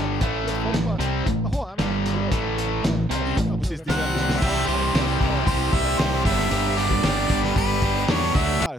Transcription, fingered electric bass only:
0.00 0.18 G1 medium
0.22 0.70 A1 medium
0.73 0.98 A1 medium
0.99 1.24 C2 medium
1.27 1.51 A1 medium
1.79 2.28 G1 medium
2.32 2.80 A1 medium
2.85 3.09 A1 medium
3.10 3.35 C2 medium
3.37 3.61 A1 medium
3.89 4.38 C2 medium
4.42 4.66 C2 medium
4.68 4.92 C2 medium
4.94 5.18 C2 medium
5.21 5.45 C2 medium
5.47 5.71 C2 medium
5.73 5.97 C2 medium
5.99 6.23 C2 medium
6.25 6.49 G1 medium
6.52 7.00 G1 loud
7.04 7.28 G1 medium
7.30 7.54 G1 medium
7.56 8.05 G1 medium
8.08 8.33 E2 medium
8.35 8.59 D2 medium
8.61 8.66 D2 medium

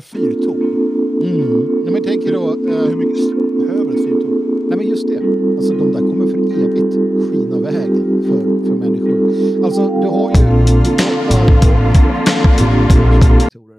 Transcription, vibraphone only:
0.12 0.44 A#3 medium
0.12 0.45 C4 medium
0.12 0.45 D4 medium
0.12 0.46 F4 medium
0.12 0.46 A4 medium
0.61 1.14 A#3 medium
0.61 1.14 C4 medium
0.61 1.15 D4 medium
0.61 1.15 F4 medium
0.61 1.15 A4 medium
1.38 2.26 A#3 medium
1.38 2.26 C4 medium
1.38 2.27 D4 medium
1.38 2.27 F4 medium
1.38 2.28 A4 loud
2.67 2.99 A#3 medium
2.67 3.00 C4 medium
2.67 3.00 D4 medium
2.67 3.01 F4 medium
2.67 3.01 A4 medium
3.16 3.69 A#3 medium
3.16 3.69 C4 medium
3.16 3.70 D4 medium
3.16 3.70 F4 medium
3.16 3.70 A4 medium
3.94 4.81 A#3 medium
3.94 4.82 C4 medium
3.94 4.82 D4 medium
3.94 4.83 F4 medium
3.94 4.04 G#4 medium
4.04 4.86 A4 medium
5.20 5.54 G3 medium
5.20 5.54 C4 medium
5.20 5.55 D#4 medium
5.20 5.55 F4 medium
5.20 5.56 A4 medium
5.71 6.24 G3 medium
5.71 6.24 C4 medium
5.71 6.25 D#4 medium
5.71 6.25 F4 medium
5.71 6.26 A4 medium
6.51 7.37 G3 medium
6.51 7.38 C4 medium
6.51 7.38 D#4 medium
6.51 7.39 F4 medium
6.51 6.60 G4 medium
6.61 7.42 A4 medium
7.79 8.11 G3 medium
7.79 8.11 C4 medium
7.79 8.12 D#4 medium
7.79 8.12 F4 medium
7.79 8.13 G4 medium
8.25 8.78 G3 medium
8.25 8.79 C4 medium
8.25 8.79 D#4 medium
8.25 8.80 F4 medium
8.25 8.80 A4 medium
9.06 9.92 G3 medium
9.06 9.93 C4 medium
9.06 9.93 D#4 medium
9.06 9.94 F4 medium
9.06 9.94 A4 loud
9.71 9.88 G5 medium
9.89 10.02 F5 medium
10.03 10.33 D5 medium
10.31 11.19 A#3 medium
10.31 11.19 C4 medium
10.31 11.20 D4 medium
10.31 11.20 F4 medium
10.31 11.21 A4 medium
12.56 12.79 A#3 medium
12.56 12.80 C4 medium
12.56 12.80 D4 medium
12.56 12.81 F4 medium
12.56 12.81 G4 loud
12.89 13.49 A#3 medium
12.89 13.49 C4 medium
12.89 13.49 D4 medium
12.89 13.49 F4 medium
12.89 13.49 A4 medium

